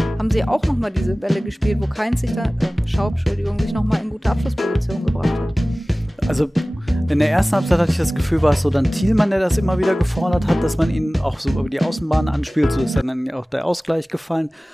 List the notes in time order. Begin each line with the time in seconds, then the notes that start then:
Already playing: A#3 E4
0.00 A1 G#4
0.31 A#1 E3 G#3 A#3, kick, closed hi-hat
0.49 G#3 A#3
0.63 F#1, kick, closed hi-hat
0.82 snare
0.96 F#1 G#3 A#3, kick, closed hi-hat
1.29 G#3 A#3, snare, closed hi-hat
1.48 muted fingered electric bass stroke
1.62 C#2 G#3 A#3, kick, closed hi-hat
1.81 snare
1.95 closed hi-hat
2.13 A#1, kick
2.27 E3 G#3 A#3, closed hi-hat
2.45 A#1, kick
2.60 G#3 A#3, snare, closed hi-hat
2.78 A1, kick
2.94 F#1 E3 G#3 A#3, kick, closed hi-hat
3.12 E1
3.26 F#1, kick, closed hi-hat
3.45 snare
3.59 E3 G#3 A#3, kick, closed hi-hat
3.77 A#1 G#3 A#3
3.92 snare, closed hi-hat
4.10 muted fingered electric bass stroke
4.24 C#2 E3 G#3 A#3, kick, closed hi-hat
4.43 G#3 A#3, snare
4.58 A#3 E4 G#4, closed hi-hat
4.75 A#1, kick
4.90 E3 G#3 A#3, closed hi-hat
5.08 F#1 G#3 A#3, kick
5.23 A1 A#3 E4 G#4, snare, closed hi-hat
5.57 A#1 E3 G#3 A#3, kick, snare, closed hi-hat
5.74 G#3 A#3
5.89 A1 A2, kick, closed hi-hat
6.08 snare
6.22 A1 G3 B3, kick, closed hi-hat
6.55 G3 B3, snare, closed hi-hat
6.73 A2, muted fingered electric bass stroke
6.88 E2 G3 B3, kick, closed hi-hat
7.08 snare
7.20 A2, closed hi-hat
7.38 A2, kick
7.54 C#3 G3 B3, open hi-hat
7.71 G2, kick
7.87 E2, snare, closed hi-hat
8.04 C#3 G3 B3, kick
8.20 F#1, kick, closed hi-hat
8.37 E1 A2, snare
8.52 F#1, kick, closed hi-hat
8.70 snare
8.85 E3 G#3 A#3, kick, closed hi-hat
9.02 A#1 G#3 A#3
9.18 snare, closed hi-hat
9.36 muted fingered electric bass stroke
9.50 C#2 E3 G#3 A#3, kick, closed hi-hat
9.68 G#3 A#3, snare
9.83 A#3 E4 G#4, closed hi-hat
10.01 A#1, kick
10.15 E3 G#3 A#3, closed hi-hat
10.33 F#1 G#3 A#3, kick
10.48 A1 A#3 E4 G#4, snare, closed hi-hat
10.81 A#1 E3 G#3 A#3, kick, snare, closed hi-hat
11.00 G#3 A#3
11.14 F#1, kick, closed hi-hat
11.32 snare
11.47 F#1 G#3 A#3, kick, closed hi-hat
11.80 G#3 A#3, snare, closed hi-hat
11.98 muted fingered electric bass stroke
12.12 C#2 G#3 A#3, kick, closed hi-hat
12.32 snare
12.47 closed hi-hat
12.63 A#1 A#3 E4 G#4, kick
12.79 E3 G#3 A#3, closed hi-hat
12.96 A#1 A#3 E4 G#4, kick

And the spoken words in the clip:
haben sie auch noch mal diese Bälle gespielt, wo Keins sich dann, äh, Schaub, Entschuldigung, sich noch mal in gute Abschlussposition gebracht hat. Also in der ersten Halbzeit hatte ich das Gefühl, war es so dann Thielmann, der das immer wieder gefordert mhm. hat, dass man ihn auch so über die Außenbahn anspielt. So ist dann ja auch der Ausgleich gefallen.